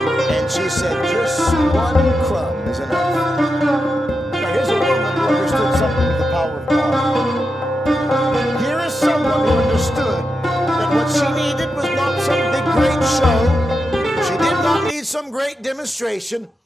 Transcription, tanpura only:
Already playing: C2 G2 C3
0.55 C3
1.18 C2
1.79 G2
2.40 C3
3.02 C3
3.62 C2
4.25 G2
4.85 C3
5.47 C3
6.08 C2
6.69 G2
7.31 C3
7.92 C3
8.51 C2
9.13 G2
9.49 G2
10.10 C3
10.70 C3
11.30 C2
11.93 G2
12.54 C3
13.15 C3
13.76 C2
14.37 G2

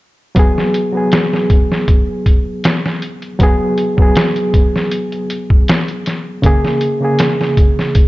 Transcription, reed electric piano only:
0.35 F#3 B3
0.39 G#4
0.93 F#3 B3
0.97 G#4
3.39 F#3 B3
3.43 G#4
3.97 F#3 B3
4.02 G#4
6.42 C#3 A#3
6.46 G#4
7.00 C#3 A#3
7.05 G#4

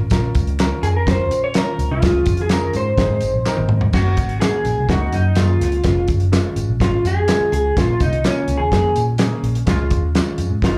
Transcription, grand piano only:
0.11 C#4 F4 A#4
0.60 C#4 F4 A#4
1.07 C#4 F4 A#4
1.56 C#4 F4 A#4
2.03 C#4 F4 G#4
2.52 C#4 F4 G#4
2.99 C4 D#4 G#4
3.46 C4 D#4 A#4
3.95 A#3 C#4 F#4
4.42 G#3 C#4 F#4
4.48 A#3
4.90 A#3 C#4 D#4
5.37 A#3 C#4 G#4
5.84 G#3 C#4 F4
6.32 G#3 C#4 F4
6.80 G#3 C#4 F4
7.28 G#3 C#4 F4
7.77 A#3 C#4 F4
8.25 A#3 C#4 F4
8.72 A#3 C#4 G#4
9.19 A#3 C#4 G#4
9.68 G#3 C#4 F4
10.15 G#3 C#4 F4
10.63 G#3 C#4 D#4

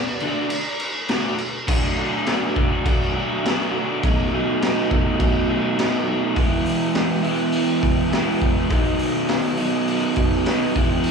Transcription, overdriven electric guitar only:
0.22 D3 A3 D4 F#4
1.09 D3 A3 D4 F#4
1.68 D3 F#3 A3 D4 F#4
1.96 D3 F#3 A3 D4 F#4
2.25 D3 F#3 A3 D4 F#4
2.55 D3 F#3 A3 D4 F#4
2.84 D3 F#3 A3 D4 F#4
3.14 D3 F#3 A3 D4 F#4
3.43 D3 F#3 A3 D4 F#4
3.73 D3 F#3 A3 D4 F#4
4.03 B2 F#3 A3 D#4
4.31 B2 F#3 A3 D#4
4.62 B2 F#3 A3 D#4
4.91 B2 F#3 A3 D#4
5.19 B2 F#3 A3 D#4
5.48 B2 F#3 A3 D#4
5.78 B2 F#3 A3 D#4
6.07 B2 F#3 A3 D#4
6.36 E3 G#3 B3 E4
7.22 E3 G#3 B3 E4
8.10 E3 G#3 B3 E4
8.70 B2 D#3 F#3 B3 D#4
9.58 B2 D#3 F#3 B3 D#4
10.45 B2 D#3 F#3 B3 D#4
10.75 E3 G#3 B3 E4

